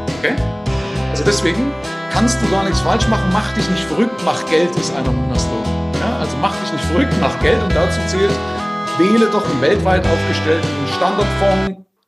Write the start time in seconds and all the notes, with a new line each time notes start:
Already playing: E1
0.07 E3 G#3 B3 E4, snare, closed hi-hat
0.37 A1 E3 G#3 B3 E4, kick, closed hi-hat
0.66 C2 C3 E3 G3 C4 E4, kick, crash
0.95 C2 C4 E4, closed hi-hat
1.00 G3
1.25 C3 E3 G3 C4 E4, snare, closed hi-hat
1.54 G3 C4 D4 E4, closed hi-hat
1.82 E3 G3 C4 E4, closed hi-hat
2.12 C2 G3 C4 E4, closed hi-hat
2.41 C3 E3 G3 C4 E4, snare, closed hi-hat
2.71 C2 G3 C4 E4 F#4, kick, closed hi-hat
3.01 C2 C3 E3 G3 C4 E4 G4, kick, closed hi-hat
3.30 G3 C4 E4, closed hi-hat
3.46 E4
3.59 C3 E3 G3 C4 E4, snare, closed hi-hat
3.88 G3 C4 E4, closed hi-hat
4.17 E3 G3 C4 E4, closed hi-hat
4.47 G3 C4 E4, closed hi-hat
4.76 C3 E3 G3 C4 E4, snare, closed hi-hat
5.04 D2 G3 C4 E4, kick, closed hi-hat
5.34 E2 B2 E3 G#3 B3 E4, kick, closed hi-hat
5.64 E2 E3 G#3 B3 E4, closed hi-hat
5.92 E2 B2 E3 G#3 B3 C#4 E4, snare, closed hi-hat
6.23 E3 G#3 B3 D4 E4, closed hi-hat
6.52 E3 G#3 B3 E4, closed hi-hat
6.81 E2 E3 G#3 B3 E4, closed hi-hat
7.11 E2 B2 E3 G#3 B3 E4, snare, closed hi-hat
7.39 E2 E3 G#3 B3 E4 F#4, kick, closed hi-hat
7.69 E2 B2 E3 G#3 B3 E4, kick, closed hi-hat
7.98 E3 G#3 B3 E4, closed hi-hat
8.15 F#4
8.27 E2 B2 E3 G#3 B3 E4, snare, closed hi-hat
8.56 E3 G#3 B3 E4 G#4, closed hi-hat
8.85 E3 G#3 B3 E4, closed hi-hat
9.14 E3 G#3 B3 E4, closed hi-hat
9.43 E2 B2 E3 G#3 B3 E4, snare
9.74 E2 E3 G#3 B3 E4, mid tom
9.91 floor tom
10.03 G2 D3 G3 B3 D4 E4 G4, kick, crash
10.31 G3 B3 D4 G4, ride
10.47 D4
10.61 G2 D3 G3 B3 D4 G4, snare, ride
10.91 G3 B3 D4 F#4 G4, ride
11.18 C2 E3 G3 D4 E4, ride
11.48 G3 D4 E4, ride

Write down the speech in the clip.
Okay? Mhm. Also deswegen kannst du gar nichts falsch machen. Mach dich nicht verrückt, mach Geld ist einer meiner Slogan. Ja, also mach dich nicht verrückt, mach Geld und dazu zählt, wähle doch einen weltweit aufgestellten Standardfonds,